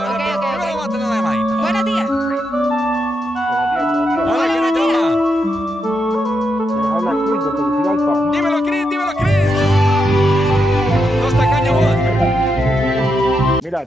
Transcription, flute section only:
0.00 0.61 B5 soft
0.86 1.26 C#6 soft
1.26 1.68 D6 soft
1.68 2.10 E6 soft
2.10 2.31 F#6 soft
2.31 2.52 E6 soft
2.52 2.93 D6 soft
2.94 3.35 C#6 soft
3.35 3.56 B5 medium
3.56 3.62 A5 soft
3.77 4.17 B5 soft
4.18 5.01 C#6 soft
5.01 5.22 B5 soft
5.22 5.43 C#6 soft
5.45 5.85 D6 soft
5.87 6.42 C#6 soft
6.69 7.10 C#6 soft
7.12 7.54 E6 soft
7.54 7.92 A5 soft
7.97 8.26 A5 soft
8.29 8.39 C#6 soft
8.39 8.70 B5 soft
8.71 8.81 A5 soft
8.82 9.11 F#5 soft
8.82 9.13 D6 soft
9.15 9.24 E5 soft
9.15 9.24 C#6 soft
9.25 9.66 D5 medium
9.68 9.97 A5 medium
9.99 10.08 G5 soft
10.07 10.38 B5 medium
10.41 10.50 A5 medium
10.50 10.81 G5 medium
10.81 10.91 F#5 soft
10.90 10.98 F5 medium
11.23 11.28 G5 soft
11.33 11.63 A5 medium
11.65 11.75 F5 medium
11.73 11.95 E5 medium
11.95 12.16 F5 medium
12.16 12.47 G5 medium
12.47 12.58 F5 soft
12.59 13.00 E5 medium
12.99 13.30 B5 medium
13.31 13.41 A5 soft
13.39 13.60 C6 medium

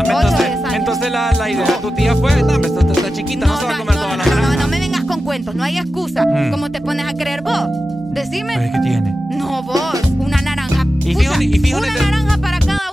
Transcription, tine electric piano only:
0.00 1.92 F3 medium
0.00 1.94 A#3 medium
0.00 1.95 C4 medium
0.00 1.96 A4 medium
1.97 2.30 F3 medium
1.97 2.29 A#3 medium
1.97 2.31 C4 medium
2.02 2.32 A4 medium
2.27 4.18 E3 medium
2.27 4.20 A#3 medium
2.32 4.21 D4 medium
2.32 2.40 G#4 medium
2.42 4.26 A4 medium
4.24 4.31 D#3 medium
4.24 4.89 A#3 medium
4.24 4.89 C4 medium
4.24 4.90 G#4 medium
4.30 4.91 E3 medium
4.89 5.50 F3 soft
4.89 5.50 A3 soft
4.89 5.51 A#3 soft
4.89 5.51 C4 soft
5.54 6.14 F3 soft
5.54 6.15 B3 soft
5.54 6.15 D#4 soft
6.18 6.79 E3 soft
6.18 6.80 A#3 soft
6.18 6.80 D4 soft
6.18 7.50 E5 medium
6.83 7.44 E3 soft
6.83 7.44 A#3 soft
6.83 7.45 D4 medium
7.45 8.08 E3 soft
7.45 8.08 G3 soft
7.45 8.08 A3 soft
7.45 8.09 D4 soft
7.45 8.79 F5 medium
8.11 8.56 C#3 soft
8.11 8.56 G#3 soft
8.11 8.56 C4 soft
8.74 10.00 E3 soft
8.74 10.01 G3 soft
8.74 10.01 C4 medium
8.74 9.67 G5 medium
10.05 10.66 F3 soft
10.05 10.66 A3 soft
10.05 10.66 A#3 soft
10.05 10.67 C4 soft
10.69 11.30 F3 soft
10.69 11.31 B3 soft
10.69 11.31 D#4 soft
11.34 11.95 E3 soft
11.34 11.95 A#3 soft
11.34 11.96 D4 medium
11.98 12.59 E3 soft
11.98 12.60 A#3 soft
11.98 12.60 D4 soft
12.62 12.78 E3 soft
12.62 12.78 G3 soft
12.62 12.78 A3 soft
12.62 12.78 D4 medium

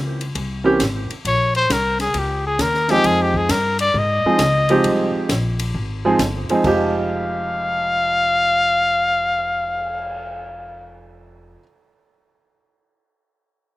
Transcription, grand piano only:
0.64 0.79 E3 medium
0.64 0.79 A#3 medium
0.64 0.79 C4 medium
0.64 0.79 C#4 medium
0.64 0.79 G4 medium
2.90 3.47 F3 medium
2.90 3.47 G#3 medium
2.90 3.47 C4 medium
2.90 3.47 D#4 medium
2.90 3.47 G#4 medium
4.26 4.39 F3 medium
4.26 4.39 G#3 medium
4.26 4.39 C4 medium
4.26 4.39 D#4 medium
4.26 4.39 G#4 medium
4.70 5.27 F3 medium
4.70 5.27 G#3 medium
4.70 5.27 C4 medium
4.70 5.27 D#4 medium
4.70 5.27 G4 medium
6.05 6.18 F3 medium
6.05 6.18 G#3 medium
6.05 6.19 C4 medium
6.05 6.19 D#4 medium
6.05 6.19 G#4 medium
6.50 6.63 F3 medium
6.50 6.64 G#3 medium
6.50 6.65 C4 medium
6.50 6.64 D#4 medium
6.50 6.65 G#4 medium
6.64 11.58 F2 medium
6.64 11.58 F3 medium
6.64 11.59 G#3 medium
6.64 11.60 D#4 medium
6.64 11.61 G4 medium

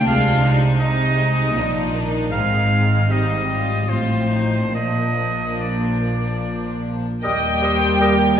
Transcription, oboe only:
0.07 0.53 F5 medium
0.80 1.89 D#5 medium
2.32 3.13 F5 medium
3.11 3.91 D#5 medium
3.89 4.73 C5 soft
4.75 5.63 D#5 medium
5.61 6.86 D5 soft
7.25 8.35 G5 medium

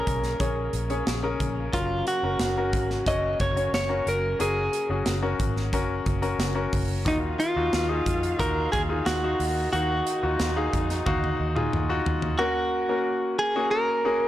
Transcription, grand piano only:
0.00 1.76 A#2 medium
0.00 0.40 C#4 medium
0.00 0.40 G#4 medium
0.00 1.24 A#4 medium
0.00 0.40 C#5 medium
0.40 0.79 C#4 medium
0.40 0.79 G#4 medium
0.40 0.79 C#5 medium
0.90 1.16 C#4 medium
0.90 1.16 G#4 medium
0.90 1.16 C#5 medium
1.23 1.62 C#4 medium
1.23 1.62 G#4 medium
1.23 1.62 A#4 medium
1.73 2.12 F#3 medium
1.73 2.12 C#4 medium
1.73 2.12 A#4 medium
2.24 2.49 C#4 medium
2.24 2.49 F#4 medium
2.24 2.49 A#4 medium
2.57 2.96 C#4 medium
2.57 2.96 F#4 medium
2.57 2.96 A#4 medium
3.07 3.45 C#4 medium
3.07 3.46 F#4 medium
3.07 3.46 C#5 medium
3.56 3.82 C#4 medium
3.56 3.82 F#4 medium
3.56 3.83 C#5 medium
3.89 4.28 C#4 medium
3.89 4.28 F#4 medium
3.89 4.28 A#4 medium
4.39 4.78 C#4 medium
4.39 4.78 F#4 medium
4.39 4.79 A#4 medium
4.90 5.16 C#4 medium
4.90 5.16 F#4 medium
4.90 5.16 G#4 medium
5.22 5.62 C#4 medium
5.22 5.61 F#4 medium
5.22 5.62 A#4 medium
5.73 6.12 C#4 medium
5.73 6.12 F#4 medium
5.73 6.12 A#4 medium
6.22 6.48 C#4 medium
6.22 6.48 F#4 medium
6.22 6.48 A#4 medium
6.55 6.94 C#4 medium
6.55 6.94 F#4 medium
6.55 6.95 A#4 medium
7.05 8.02 D#3 medium
7.05 7.44 D#4 medium
7.05 7.44 F4 medium
7.05 7.45 F#4 medium
7.56 7.82 D#4 medium
7.56 7.82 F4 medium
7.56 7.82 F#4 medium
7.89 8.28 D#4 medium
7.89 8.28 F4 medium
7.89 8.28 G#4 medium
8.38 8.78 D#4 medium
8.38 8.78 F4 medium
8.38 8.78 F#4 medium
8.89 9.15 D#4 medium
8.89 9.15 F4 medium
8.89 9.15 G#4 medium
9.24 9.62 D#4 medium
9.24 9.62 F#4 medium
9.24 9.62 F5 medium
9.74 10.69 D#3 medium
9.74 10.12 D#4 medium
9.74 10.12 F#4 medium
9.74 10.12 F5 medium
10.23 10.49 D#4 medium
10.23 10.49 F4 medium
10.23 10.49 F#4 medium
10.56 10.95 D#4 medium
10.56 10.95 G#4 medium
10.56 10.95 F5 medium
11.06 11.45 D#4 medium
11.06 11.45 F#4 loud
11.06 11.45 F5 medium
11.55 11.82 D#4 medium
11.55 11.81 F4 medium
11.55 11.82 G#4 medium
11.89 12.28 D#4 medium
11.89 12.28 F4 medium
11.89 12.28 F#4 medium
12.39 12.78 A#3 medium
12.39 12.78 C#4 medium
12.39 12.77 F#4 medium
12.39 12.78 A#4 medium
12.89 13.41 A#3 medium
12.89 13.40 C#4 medium
12.89 13.41 F#4 medium
12.89 13.41 A#4 medium
13.56 13.94 A#3 medium
13.56 13.94 C#4 medium
13.56 13.94 F#4 medium
13.56 13.94 G#4 medium
14.05 14.28 A#3 medium
14.05 14.28 C#4 medium
14.05 14.28 F#4 medium
14.05 14.28 G#4 medium

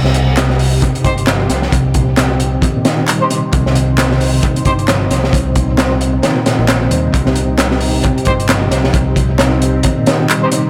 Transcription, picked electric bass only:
0.00 0.77 C2 loud
1.05 1.45 G1 medium
1.50 1.66 C2 medium
1.72 2.58 C2 loud
3.53 4.38 C2 loud
4.66 5.06 G1 loud
5.11 5.27 C2 medium
5.33 6.18 C2 loud
6.59 6.86 A#1 medium
6.91 7.07 D#2 medium
7.14 7.99 C2 loud
8.27 8.67 G1 medium
8.71 8.88 C2 medium
8.94 9.79 C2 loud

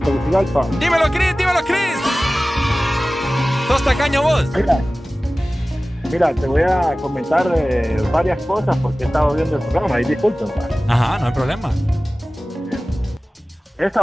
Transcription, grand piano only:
0.00 1.68 A#2 loud
0.00 0.02 A#3 medium
0.00 1.13 A#3 medium
0.00 0.03 C#4 medium
0.00 1.13 C#4 medium
0.00 0.05 G#4 medium
0.00 0.05 C5 medium
0.05 1.14 G#4 loud
0.05 1.14 C5 loud
1.68 2.53 A#2 medium
1.68 2.53 A#3 medium
1.68 2.54 C#4 medium
1.68 2.54 G#4 medium
1.73 2.55 D#5 medium
2.68 3.11 A#2 medium
2.68 3.11 A#3 medium
2.68 3.12 C#4 medium
2.68 3.12 G#4 medium
2.72 3.13 C5 medium
3.20 3.74 A#2 medium
3.20 3.75 A#3 medium
3.20 3.75 C#4 medium
3.20 3.76 G#4 medium
3.25 3.76 C#5 medium
3.87 4.95 A#2 medium
3.87 4.96 A#3 medium
3.87 4.96 C#4 medium
3.87 4.97 G#4 medium
3.91 3.96 C#5 medium
3.97 5.01 D#5 medium
6.04 6.24 F4 medium
6.26 6.47 F4 medium
6.36 6.82 C#3 medium
6.36 6.83 G#3 soft
6.36 6.83 C4 medium
6.48 6.69 F#4 medium
6.71 6.92 G#4 medium
6.93 7.14 G#4 medium
7.16 7.38 A#4 medium
7.36 7.67 C#3 soft
7.36 7.67 G#3 soft
7.36 7.67 C4 medium
7.36 7.58 C5 medium
7.60 7.80 C#5 medium
7.83 8.05 A#4 medium
8.05 9.00 C5 medium
9.03 10.00 C3 medium
9.03 9.99 C#3 medium
9.03 10.00 G#3 soft
9.03 9.39 C#5 medium
9.38 9.58 C5 medium
9.61 9.83 C#5 medium
9.83 10.03 C5 medium
10.05 10.25 C#5 medium
10.27 10.47 A#4 medium
10.49 10.72 C#5 medium
10.70 11.16 F#3 soft
10.70 11.16 A#3 soft
10.70 11.16 B3 medium
10.70 10.76 D#5 medium
10.93 11.14 F5 loud
11.16 11.78 F#5 medium
12.37 12.67 F#3 soft
12.37 12.67 A#3 soft
12.37 12.67 B3 medium

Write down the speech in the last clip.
Tegucigalpa. Dímelo, Chris, dímelo, Chris. ¿Sos tacaño vos? Mira, mira, te voy a comentar eh, varias cosas porque he estado viendo el programa y disculpen, va. Ajá, no hay problema. Esta